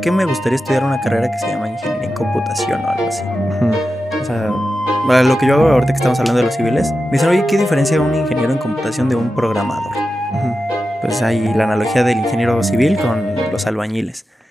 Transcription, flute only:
0.07 0.28 C6 medium
0.27 0.67 A#5 soft
0.67 1.07 G#5 medium
1.05 1.84 F5 medium
1.83 2.20 D#5 soft
2.20 2.60 G#5 medium
2.58 2.99 G5 medium
2.98 3.36 F5 medium
3.35 4.20 D#5 medium
4.48 5.27 C6 medium
5.25 5.64 G#5 medium
5.62 5.99 F5 medium
6.00 6.32 G5 medium
6.34 6.40 G5 soft
6.41 6.79 F5 medium
6.80 7.60 F5 medium
7.59 8.78 D#5 soft
9.35 9.57 C6 soft
9.56 9.88 A#5 soft
9.88 9.94 A#5 soft
9.95 10.32 G#5 soft
10.33 11.12 F5 soft
11.10 11.48 D#5 soft
11.47 11.84 G#5 soft
11.84 12.26 G5 soft
12.24 12.62 F5 medium
12.60 13.56 D#5 medium

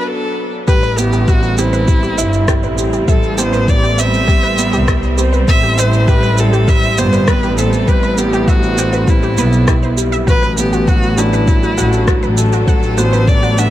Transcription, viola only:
0.01 0.09 B4 medium
0.07 0.53 A4 medium
0.68 0.99 B4 loud
0.98 1.29 G4 loud
1.28 1.60 F#4 loud
1.58 2.78 E4 medium
3.08 3.40 A4 medium
3.39 3.71 C5 loud
3.69 4.01 D5 loud
4.00 5.19 E5 loud
5.49 5.81 E5 loud
5.79 6.10 C5 loud
6.09 6.41 B4 loud
6.40 6.71 A4 loud
6.69 7.00 E5 loud
6.98 7.29 C5 loud
7.27 7.58 B4 loud
7.59 7.90 A4 medium
7.88 8.19 B4 loud
8.18 8.50 G4 loud
8.48 9.11 F#4 loud
9.09 9.98 E4 medium
10.29 10.56 B4 loud
10.59 10.89 G4 loud
10.88 11.20 F#4 loud
11.18 12.38 E4 medium
12.68 12.99 A4 medium
12.98 13.30 C5 loud
13.28 13.60 D5 loud
13.59 13.70 E5 loud

